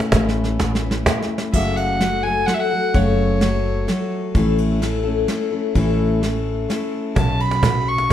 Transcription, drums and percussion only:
0.00 cajon slap medium
0.12 cajon bass medium
0.12 kick medium
0.12 cajon slap medium
0.12 snare soft
0.28 snare soft
0.36 cajon slap soft
0.44 snare soft
0.59 cajon bass medium
0.59 snare soft
0.59 cajon slap medium
0.75 snare medium
0.91 snare medium
1.06 cajon bass medium
1.06 cajon slap medium
1.06 snare medium
1.22 snare soft
1.30 cajon slap soft
1.38 snare medium
1.53 kick medium
1.53 crash medium
1.77 ride soft
2.01 snare medium
2.01 ride soft
2.48 snare medium
2.48 ride soft
2.94 kick medium
2.94 ride soft
3.41 snare medium
3.41 ride soft
3.88 snare medium
3.88 ride soft
4.35 kick medium
4.35 ride medium
4.58 ride soft
4.82 snare medium
4.82 ride soft
5.28 snare medium
5.28 ride soft
5.75 kick medium
5.75 ride soft
6.23 snare medium
6.23 ride soft
6.70 snare medium
6.70 ride soft
7.16 cajon bass medium
7.16 kick medium
7.16 ride soft
7.40 ride soft
7.51 cajon slap medium
7.63 cajon bass medium
7.63 snare medium
7.63 ride soft
7.98 cajon slap medium

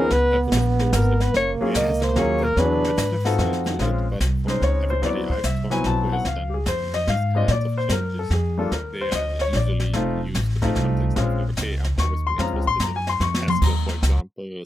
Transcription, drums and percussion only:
0.10 brush sweep soft
0.10 snare soft
0.52 snare medium
0.52 hi-hat pedal medium
0.79 snare soft
0.93 snare medium
0.93 hi-hat pedal medium
1.20 snare soft
1.34 brush sweep soft
1.34 snare soft
1.75 snare medium
1.75 hi-hat pedal medium
2.02 snare soft
2.16 snare soft
2.57 brush sweep soft
2.57 snare soft
2.84 snare soft
2.98 snare medium
2.98 hi-hat pedal medium
3.25 snare soft
3.39 snare soft
3.53 snare soft
3.66 snare soft
3.79 brush sweep soft
3.79 snare soft
4.20 snare medium
4.20 hi-hat pedal medium
4.48 snare soft
4.62 snare soft
5.03 brush sweep soft
5.03 snare soft
5.30 kick medium
5.43 snare medium
5.43 hi-hat pedal medium
5.71 snare soft
5.84 snare soft
6.25 brush sweep medium
6.25 snare soft
6.66 snare medium
6.66 hi-hat pedal medium
6.94 snare soft
7.07 snare soft
7.48 brush sweep soft
7.48 snare soft
7.89 snare medium
7.89 hi-hat pedal medium
8.31 snare soft
8.72 brush sweep soft
8.72 snare soft
9.11 snare medium
9.11 hi-hat pedal medium
9.39 snare soft
9.53 snare soft
9.80 snare soft
9.93 brush sweep soft
9.93 snare soft
10.35 snare medium
10.35 hi-hat pedal soft
10.62 kick soft
10.62 snare soft
10.76 snare soft
11.16 brush sweep medium
11.16 snare soft
11.57 snare medium
11.57 hi-hat pedal medium
11.84 snare soft
11.98 snare soft
12.39 brush sweep soft
12.39 snare soft
12.79 snare medium
12.79 hi-hat pedal medium
13.07 snare soft
13.21 snare medium
13.34 snare medium
13.48 mid tom medium
13.62 brush sweep soft
13.62 kick medium
13.62 snare soft
13.62 crash medium
13.89 snare soft
14.03 snare medium
14.03 hi-hat pedal medium

